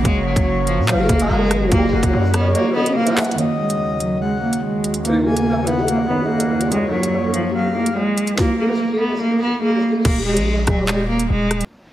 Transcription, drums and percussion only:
0.05 kick loud
0.05 closed hi-hat medium
0.36 kick loud
0.36 closed hi-hat medium
0.67 closed hi-hat medium
0.88 clap loud
1.09 kick loud
1.09 closed hi-hat medium
1.19 closed hi-hat medium
1.51 cross-stick loud
1.51 closed hi-hat medium
1.72 kick loud
1.72 closed hi-hat medium
2.03 kick loud
2.03 closed hi-hat medium
2.34 cross-stick loud
2.34 closed hi-hat medium
2.55 closed hi-hat medium
2.86 closed hi-hat medium
3.07 closed hi-hat medium
3.17 cross-stick loud
3.17 clap loud
3.17 closed hi-hat medium
3.17 open hi-hat medium
3.24 closed hi-hat medium
3.31 closed hi-hat medium
3.38 closed hi-hat medium
3.70 closed hi-hat medium
4.00 closed hi-hat medium
4.53 closed hi-hat medium
4.84 closed hi-hat medium
4.94 closed hi-hat medium
5.05 closed hi-hat medium
5.37 closed hi-hat medium
5.67 closed hi-hat medium
5.88 closed hi-hat medium
6.40 closed hi-hat medium
6.61 closed hi-hat medium
6.72 closed hi-hat medium
7.03 closed hi-hat medium
7.34 closed hi-hat medium
7.86 closed hi-hat medium
8.18 closed hi-hat medium
8.27 closed hi-hat medium
8.38 kick loud
8.38 snare medium
10.05 kick loud
10.05 closed hi-hat medium
10.05 crash medium
10.37 closed hi-hat medium
10.67 kick loud
10.67 cross-stick loud
10.67 closed hi-hat medium
10.88 clap loud
11.19 closed hi-hat medium
11.51 cross-stick loud
11.51 closed hi-hat medium
11.61 closed hi-hat medium

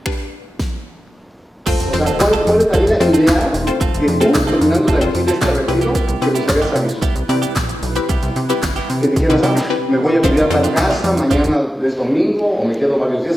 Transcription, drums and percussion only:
0.06 finger snap loud
0.06 kick loud
0.59 kick loud
0.59 snare medium
1.67 kick loud
1.67 closed hi-hat medium
1.67 crash loud
1.67 shaker medium
1.80 closed hi-hat medium
1.80 shaker medium
1.93 open hi-hat medium
1.93 shaker soft
2.07 closed hi-hat medium
2.07 shaker medium
2.20 kick loud
2.20 snare medium
2.20 clap loud
2.20 closed hi-hat medium
2.20 tambourine medium
2.20 shaker loud
2.34 closed hi-hat soft
2.34 shaker soft
2.47 open hi-hat medium
2.47 shaker medium
2.60 closed hi-hat medium
2.60 shaker medium
2.74 kick loud
2.74 closed hi-hat medium
2.74 shaker medium
2.87 closed hi-hat medium
2.87 shaker medium
3.01 open hi-hat medium
3.01 shaker medium
3.14 closed hi-hat medium
3.14 shaker medium
3.27 kick loud
3.27 snare medium
3.27 clap loud
3.27 closed hi-hat medium
3.27 tambourine medium
3.27 shaker medium
3.41 closed hi-hat medium
3.41 shaker medium
3.54 open hi-hat medium
3.54 shaker medium
3.67 closed hi-hat soft
3.67 shaker medium
3.81 kick loud
3.81 closed hi-hat medium
3.81 shaker medium
3.94 closed hi-hat medium
3.94 shaker medium
4.08 open hi-hat medium
4.08 shaker soft
4.21 closed hi-hat medium
4.21 shaker medium
4.34 kick loud
4.34 snare loud
4.34 clap loud
4.34 closed hi-hat medium
4.34 tambourine medium
4.34 shaker medium
4.48 closed hi-hat soft
4.48 shaker soft
4.61 open hi-hat medium
4.61 shaker medium
4.75 closed hi-hat medium
4.75 shaker medium
4.88 kick loud
4.88 closed hi-hat medium
4.88 shaker medium
5.01 closed hi-hat medium
5.01 shaker medium
5.15 open hi-hat medium
5.15 shaker medium
5.28 closed hi-hat medium
5.28 shaker medium
5.41 kick loud
5.41 snare medium
5.41 clap loud
5.41 closed hi-hat medium
5.41 tambourine medium
5.41 shaker medium
5.55 closed hi-hat medium
5.55 shaker medium
5.69 open hi-hat medium
5.69 shaker medium
5.81 closed hi-hat medium
5.81 shaker medium
5.95 kick loud
5.95 closed hi-hat medium
5.95 shaker medium
6.09 closed hi-hat medium
6.09 shaker medium
6.22 open hi-hat medium
6.22 shaker soft
6.36 closed hi-hat medium
6.36 shaker medium
6.49 kick loud
6.49 snare medium
6.49 clap loud
6.49 closed hi-hat medium
6.49 tambourine loud
6.49 shaker loud
6.62 closed hi-hat soft
6.62 shaker soft
6.76 open hi-hat medium
6.76 shaker medium
6.89 closed hi-hat medium
6.89 shaker medium
7.02 kick loud
7.02 closed hi-hat medium
7.02 shaker medium
7.16 closed hi-hat medium
7.16 shaker medium
7.29 open hi-hat medium
7.29 shaker medium
7.43 closed hi-hat medium
7.43 shaker medium
7.56 kick loud
7.56 snare loud
7.56 clap loud
7.56 closed hi-hat medium
7.56 tambourine medium
7.56 shaker medium
7.69 closed hi-hat medium
7.69 shaker medium
7.83 open hi-hat medium
7.83 shaker medium
7.96 closed hi-hat medium
7.96 shaker medium
8.09 kick loud
8.09 closed hi-hat medium
8.09 shaker medium
8.23 closed hi-hat medium
8.23 shaker medium
8.36 open hi-hat medium
8.36 shaker soft
8.50 closed hi-hat medium
8.50 shaker medium
8.63 kick loud
8.63 snare loud
8.63 clap loud
8.63 closed hi-hat loud
8.63 tambourine medium
8.63 shaker loud
8.76 closed hi-hat soft
8.76 shaker soft
8.90 open hi-hat medium
8.90 shaker medium
9.03 closed hi-hat medium
9.03 shaker medium
9.16 kick loud
9.16 closed hi-hat medium
9.16 shaker medium
9.30 closed hi-hat medium
9.30 shaker medium
9.43 open hi-hat medium
9.43 shaker medium
9.57 closed hi-hat medium
9.57 shaker medium
10.24 kick loud
10.24 closed hi-hat medium
10.24 shaker medium
10.37 closed hi-hat medium
10.37 shaker medium
10.51 open hi-hat medium
10.51 shaker medium
10.64 closed hi-hat medium
10.64 shaker medium
10.77 kick loud
10.77 snare medium
10.77 clap loud
10.77 closed hi-hat medium
10.77 tambourine loud
10.77 shaker medium
10.91 closed hi-hat soft
10.91 shaker soft
11.04 open hi-hat medium
11.04 shaker medium
11.17 closed hi-hat medium
11.17 shaker medium
11.31 kick loud
11.31 closed hi-hat medium
11.31 shaker medium
11.44 closed hi-hat medium
11.44 shaker medium

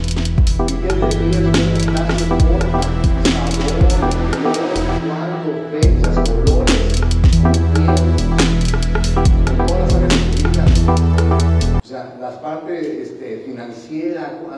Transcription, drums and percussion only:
0.04 closed hi-hat soft
0.08 closed hi-hat medium
0.11 closed hi-hat medium
0.17 snare soft
0.25 closed hi-hat medium
0.38 kick loud
0.47 open hi-hat medium
0.68 closed hi-hat medium
0.90 cross-stick medium
0.90 closed hi-hat medium
1.11 closed hi-hat medium
1.33 open hi-hat medium
1.54 cross-stick medium
1.54 snare loud
1.54 closed hi-hat medium
1.76 closed hi-hat soft
1.80 closed hi-hat medium
1.83 closed hi-hat medium
1.88 cross-stick medium
1.97 closed hi-hat medium
2.09 cross-stick medium
2.09 snare soft
2.18 open hi-hat medium
2.40 kick loud
2.40 closed hi-hat medium
2.61 cross-stick medium
2.61 closed hi-hat medium
2.82 closed hi-hat medium
3.04 kick medium
3.04 open hi-hat medium
3.25 snare loud
3.25 closed hi-hat medium
3.47 closed hi-hat soft
3.51 closed hi-hat medium
3.54 closed hi-hat medium
3.60 snare soft
3.68 closed hi-hat medium
3.81 kick loud
3.90 open hi-hat medium
4.11 closed hi-hat medium
4.33 cross-stick medium
4.33 closed hi-hat soft
4.54 closed hi-hat medium
4.76 open hi-hat medium
5.83 kick loud
5.83 closed hi-hat medium
6.04 cross-stick medium
6.04 closed hi-hat medium
6.26 closed hi-hat medium
6.47 kick medium
6.47 open hi-hat medium
6.68 snare loud
6.68 clap loud
6.68 closed hi-hat medium
6.90 closed hi-hat soft
6.94 closed hi-hat medium
6.97 closed hi-hat medium
7.02 cross-stick medium
7.11 closed hi-hat medium
7.24 kick loud
7.24 snare soft
7.33 open hi-hat medium
7.54 closed hi-hat medium
7.75 cross-stick medium
7.75 closed hi-hat medium
7.97 closed hi-hat medium
8.18 open hi-hat medium
8.40 cross-stick medium
8.40 snare loud
8.40 clap loud
8.40 closed hi-hat medium
8.61 closed hi-hat soft
8.65 closed hi-hat medium
8.68 closed hi-hat medium
8.74 cross-stick medium
8.83 closed hi-hat medium
8.95 cross-stick medium
9.04 open hi-hat medium
9.25 kick loud
9.25 closed hi-hat medium
9.47 cross-stick medium
9.47 closed hi-hat medium
9.68 closed hi-hat medium
9.90 kick medium
9.90 open hi-hat medium
10.11 snare loud
10.11 clap medium
10.11 closed hi-hat medium
10.33 closed hi-hat soft
10.37 closed hi-hat medium
10.40 closed hi-hat medium
10.45 cross-stick medium
10.54 closed hi-hat medium
10.67 kick loud
10.67 snare soft
10.75 open hi-hat medium
10.97 closed hi-hat medium
11.18 cross-stick medium
11.18 closed hi-hat medium
11.40 closed hi-hat medium
11.61 open hi-hat medium

